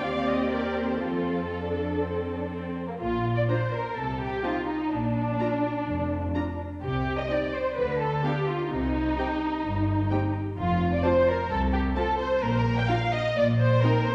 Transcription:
0.00 0.98 D#2 soft
0.00 0.98 C4 soft
0.00 0.49 D5 soft
0.00 0.26 F5 soft
0.04 1.00 G4 soft
0.27 0.51 D#5 soft
0.50 1.00 A#4 soft
0.50 0.74 D5 soft
0.75 0.99 C5 soft
0.99 2.80 F2 soft
0.99 1.44 C4 soft
0.99 1.44 F4 soft
0.99 2.72 A4 soft
0.99 2.75 A4 soft
1.49 1.61 F4 soft
1.62 1.99 D4 soft
2.00 2.37 C4 soft
2.37 2.50 D4 soft
2.50 2.87 C4 soft
2.87 2.92 A#3 soft
2.98 3.41 A#1 soft
2.98 3.41 A#2 soft
2.98 3.33 F4 soft
3.36 3.41 D5 soft
3.48 3.57 D4 soft
3.48 3.57 F4 soft
3.48 3.72 C5 soft
3.48 3.57 A#5 soft
3.73 3.96 A#4 soft
3.95 4.36 C2 soft
3.95 4.36 C3 soft
3.95 4.20 A4 soft
4.20 4.44 G4 soft
4.44 4.52 C4 soft
4.44 4.52 D#4 soft
4.44 4.68 F4 soft
4.44 4.52 A5 soft
4.67 4.91 D#4 soft
4.92 5.33 A#1 soft
4.92 5.32 A#2 soft
4.92 6.59 D4 medium
5.40 5.48 D4 soft
5.40 5.48 F4 soft
5.40 5.48 A#5 soft
5.87 6.27 F1 soft
5.87 6.27 F2 soft
6.35 6.43 D4 soft
6.35 6.43 F4 soft
6.35 6.43 A#5 soft
6.82 7.22 C2 soft
6.82 7.22 C3 soft
6.82 7.16 G4 medium
7.19 7.31 D#5 soft
7.29 7.38 C4 soft
7.29 7.38 D#4 soft
7.29 7.54 D5 medium
7.29 7.38 G5 soft
7.54 7.78 C5 soft
7.77 8.16 D2 soft
7.77 8.16 D3 soft
7.77 8.01 B4 medium
8.01 8.24 A4 soft
8.24 8.32 B3 soft
8.24 8.32 D4 soft
8.24 8.48 G4 soft
8.24 8.33 F5 soft
8.48 8.72 F4 soft
8.71 9.11 C2 soft
8.71 9.11 C3 soft
8.71 10.32 D#4 medium
9.19 9.27 C4 soft
9.19 9.27 G4 soft
9.19 9.27 G5 soft
9.65 10.03 G1 soft
9.65 10.03 G2 soft
10.10 10.19 C4 soft
10.10 10.19 G4 soft
10.10 10.18 G5 soft
10.56 10.96 F1 soft
10.56 10.95 F2 soft
10.56 10.90 F4 medium
10.93 11.04 D5 medium
11.03 11.12 C4 soft
11.03 11.11 F4 soft
11.03 11.27 C5 medium
11.03 11.11 A5 soft
11.27 11.50 A#4 medium
11.49 11.88 C2 soft
11.49 11.59 A4 medium
11.74 11.82 G4 medium
11.96 12.04 C4 soft
11.96 12.04 F4 soft
11.96 12.19 A4 medium
11.96 12.04 A5 soft
12.19 12.42 C5 medium
12.42 12.82 A#1 medium
12.42 12.81 A#2 medium
12.42 12.50 A#4 medium
12.49 12.56 C5 medium
12.56 12.78 A#4 medium
12.78 12.90 G5 medium
12.89 12.97 D4 soft
12.89 12.97 F4 soft
12.89 13.13 F5 medium
12.89 12.97 A#5 soft
13.12 13.36 D#5 medium
13.36 13.76 A#1 medium
13.36 13.76 A#2 medium
13.36 13.45 D5 medium
13.60 13.83 C5 medium
13.83 13.92 C4 soft
13.83 13.92 D#4 soft
13.83 14.07 A#4 medium
13.83 13.92 G5 soft
14.06 14.15 C5 medium

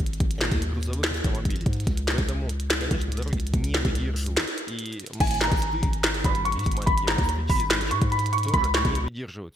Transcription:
0.00 0.20 G#1 loud
0.06 closed hi-hat medium
0.13 closed hi-hat medium
0.20 0.50 G#1 loud
0.20 kick loud
0.20 closed hi-hat medium
0.31 closed hi-hat medium
0.41 snare loud
0.41 clap medium
0.41 closed hi-hat soft
0.52 1.22 D#2 loud
0.52 kick medium
0.52 closed hi-hat medium
0.62 closed hi-hat medium
0.83 closed hi-hat medium
0.93 closed hi-hat medium
1.04 snare loud
1.04 clap loud
1.04 closed hi-hat medium
1.14 closed hi-hat medium
1.24 1.44 G#1 loud
1.24 kick loud
1.24 closed hi-hat medium
1.35 closed hi-hat medium
1.45 1.65 G#1 loud
1.45 kick medium
1.45 closed hi-hat medium
1.51 closed hi-hat medium
1.56 closed hi-hat medium
1.61 closed hi-hat soft
1.66 1.86 G#2 loud
1.66 kick medium
1.66 closed hi-hat medium
1.73 closed hi-hat medium
1.80 closed hi-hat medium
1.87 2.17 C#2 loud
1.87 kick loud
1.87 closed hi-hat medium
1.97 closed hi-hat medium
2.08 snare loud
2.08 clap medium
2.08 closed hi-hat soft
2.18 2.88 C#2 loud
2.18 kick loud
2.18 closed hi-hat medium
2.29 closed hi-hat medium
2.49 closed hi-hat medium
2.60 closed hi-hat medium
2.70 snare loud
2.70 clap loud
2.70 closed hi-hat medium
2.81 closed hi-hat medium
2.91 3.31 C#2 loud
2.91 kick loud
2.91 closed hi-hat medium
3.02 closed hi-hat medium
3.12 closed hi-hat medium
3.17 closed hi-hat medium
3.22 closed hi-hat medium
3.28 closed hi-hat soft
3.33 3.53 C#2 loud
3.33 kick medium
3.33 closed hi-hat medium
3.40 closed hi-hat medium
3.47 closed hi-hat medium
3.54 3.84 C#2 loud
3.54 kick loud
3.54 closed hi-hat medium
3.64 closed hi-hat medium
3.74 snare loud
3.74 clap medium
3.74 closed hi-hat soft
3.85 4.37 C#2 loud
3.85 kick loud
3.85 closed hi-hat medium
3.95 closed hi-hat medium
4.16 open hi-hat medium
4.26 closed hi-hat medium
4.37 snare loud
4.37 clap loud
4.37 closed hi-hat medium
4.48 closed hi-hat medium
4.58 closed hi-hat medium
4.68 closed hi-hat medium
4.79 closed hi-hat medium
4.86 closed hi-hat medium
4.93 closed hi-hat soft
5.00 closed hi-hat medium
5.06 closed hi-hat medium
5.13 closed hi-hat medium
5.20 5.50 G#1 loud
5.20 5.37 G#5 loud
5.20 kick loud
5.20 closed hi-hat medium
5.20 crash loud
5.27 closed hi-hat medium
5.31 closed hi-hat medium
5.34 closed hi-hat medium
5.41 6.21 A#5 medium
5.41 snare loud
5.41 clap medium
5.41 closed hi-hat soft
5.52 5.82 G#1 loud
5.52 kick loud
5.52 closed hi-hat medium
5.62 closed hi-hat medium
5.83 6.16 G#1 loud
5.83 kick loud
5.83 closed hi-hat medium
5.93 closed hi-hat medium
6.04 snare loud
6.04 clap loud
6.04 closed hi-hat medium
6.14 6.24 G1 loud
6.14 closed hi-hat medium
6.24 6.57 G#1 loud
6.24 6.41 B5 medium
6.24 kick loud
6.24 closed hi-hat medium
6.35 closed hi-hat medium
6.45 6.61 C#6 medium
6.45 closed hi-hat medium
6.52 6.66 G#2 loud
6.52 closed hi-hat medium
6.59 closed hi-hat medium
6.66 6.86 G#1 loud
6.66 kick medium
6.66 closed hi-hat medium
6.72 closed hi-hat medium
6.77 closed hi-hat medium
6.82 closed hi-hat medium
6.86 7.17 G#1 loud
6.86 7.03 B5 loud
6.86 kick loud
6.86 closed hi-hat medium
6.98 closed hi-hat medium
7.08 7.24 A#5 medium
7.08 snare loud
7.08 clap medium
7.08 closed hi-hat soft
7.18 7.48 D#2 loud
7.18 kick loud
7.18 closed hi-hat medium
7.29 closed hi-hat medium
7.50 7.93 G#1 loud
7.50 7.89 B5 medium
7.50 kick loud
7.50 open hi-hat medium
7.60 closed hi-hat medium
7.70 snare loud
7.70 clap loud
7.70 closed hi-hat medium
7.81 closed hi-hat medium
7.91 8.01 G#2 loud
7.91 8.07 C#6 medium
7.91 closed hi-hat medium
8.02 8.52 G#2 loud
8.02 kick loud
8.02 closed hi-hat medium
8.12 8.28 B5 medium
8.12 closed hi-hat medium
8.19 closed hi-hat medium
8.26 closed hi-hat medium
8.33 8.49 C#6 medium
8.33 closed hi-hat medium
8.38 closed hi-hat medium
8.43 closed hi-hat medium
8.48 closed hi-hat medium
8.54 8.84 C#2 loud
8.54 8.70 B5 loud
8.54 kick loud
8.54 closed hi-hat medium
8.64 closed hi-hat medium
8.74 9.08 C#6 medium
8.74 snare loud
8.74 clap medium
8.74 closed hi-hat medium
8.85 9.08 C#2 loud
8.85 kick loud
8.85 closed hi-hat medium
8.95 closed hi-hat medium

